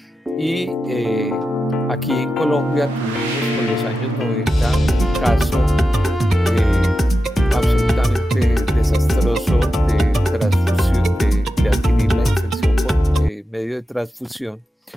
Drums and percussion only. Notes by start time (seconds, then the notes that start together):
4.47 kick, cross-stick, crash, shaker
4.62 shaker
4.73 shaker
4.88 kick, cross-stick, high conga, shaker
5.00 low conga, shaker
5.15 shaker
5.26 kick, high conga, low conga, shaker
5.41 cross-stick, high conga, shaker
5.52 kick, shaker
5.68 shaker
5.79 kick, cross-stick, high conga, shaker
5.94 mid tom, shaker
6.05 cross-stick, shaker
6.20 mid tom, high conga, shaker
6.31 shaker
6.46 cross-stick, shaker
6.58 kick, cross-stick, shaker
6.73 shaker
6.84 shaker
6.99 kick, cross-stick, high conga, shaker
7.10 low conga, shaker
7.25 shaker
7.36 kick, high conga, low conga, shaker
7.51 cross-stick, high conga, shaker
7.63 kick, shaker
7.78 shaker
7.89 kick, cross-stick, high conga, shaker
8.04 mid tom, shaker
8.15 cross-stick, shaker
8.31 mid tom, high conga, shaker
8.42 kick, shaker
8.57 cross-stick, shaker
8.68 kick, cross-stick, shaker
8.84 shaker
8.95 shaker
9.10 kick, cross-stick, high conga, shaker
9.21 low conga, shaker
9.36 shaker
9.47 kick, high conga, low conga, shaker
9.62 cross-stick, high conga, shaker
9.73 kick, shaker
9.89 shaker
10.00 kick, cross-stick, high conga, shaker
10.15 mid tom, shaker
10.26 cross-stick, shaker
10.41 mid tom, high conga, shaker
10.52 shaker
10.67 cross-stick, shaker
10.78 kick, cross-stick, shaker
10.94 shaker
11.05 shaker
11.20 kick, cross-stick, high conga, shaker
11.31 low conga, shaker
11.46 shaker
11.57 kick, high conga, low conga, shaker
11.72 cross-stick, high conga, shaker
11.84 kick, shaker
11.99 mid tom, shaker
12.10 kick, cross-stick, high conga, shaker
12.25 mid tom, shaker
12.37 cross-stick, shaker
12.52 high conga, shaker
12.63 kick, shaker
12.78 cross-stick, shaker
12.89 kick, cross-stick, shaker
13.05 shaker
13.16 shaker